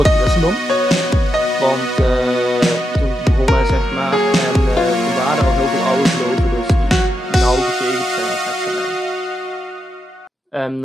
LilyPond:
<<
  \new Staff \with { instrumentName = "Grand piano" } { \time 4/4 \key ees \minor \tempo 4 = 140 dis''4. des''4. dis''4~ | dis''1 | bes'4. aes'4. f'4~ | f'1 |
ges'8 r8 ges'2.~ | ges'1 | }
  \new Staff \with { instrumentName = "Supersaw synth" } { \time 4/4 \key ees \minor <b ges' ees''>1~ | <b ges' ees''>1 | <ges bes des''>1~ | <ges bes des''>1 |
<ges' ees'' f''>1~ | <ges' ees'' f''>1 | }
  \new DrumStaff \with { instrumentName = "Drums" } \drummode { \time 4/4 bd8 bd8 r4 sn8 bd8 r4 | r8 bd8 r4 sn8. bd16 r8 bd8 | bd8 bd8 r4 sn8 bd8 r4 | r8 bd8 r4 sn8. bd16 r8 bd8 |
<bd sn>4 <cymc bd>4 r4 r4 | r4 r4 r4 r4 | }
>>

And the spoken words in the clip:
het christendom. Mhm. Want eh, toen begon hij, zeg maar, en eh, toen waren er al heel veel oude geloven, dus die nauw getegend zijn als hekserij. En